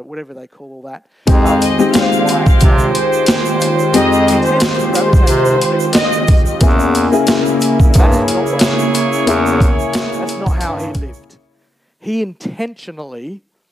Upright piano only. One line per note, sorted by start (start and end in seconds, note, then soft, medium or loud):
1.27 1.75 G#3 loud
1.27 1.75 C4 medium
1.27 1.75 D#4 medium
1.27 1.75 G4 loud
1.78 1.92 G#3 medium
1.78 1.93 C4 medium
1.78 1.93 D#4 medium
1.78 1.94 G4 loud
1.94 3.49 G#3 medium
1.94 3.49 C4 medium
1.94 3.49 D#4 medium
1.94 3.50 G4 loud
3.94 6.41 G#3 medium
3.94 6.41 C4 medium
3.94 6.41 D#4 medium
3.94 6.42 G4 loud
6.61 7.09 A#3 medium
6.61 7.09 C#4 medium
6.61 7.09 E4 medium
6.61 7.09 G#4 loud
7.12 7.25 A#3 medium
7.12 7.26 C#4 medium
7.12 7.26 E4 medium
7.12 7.27 G#4 loud
7.27 8.82 A#3 loud
7.27 8.82 C#4 medium
7.27 8.83 E4 medium
7.27 8.83 G#4 loud
9.27 11.27 A#3 medium
9.27 11.28 C#4 medium
9.27 11.28 E4 medium
9.27 11.28 G#4 loud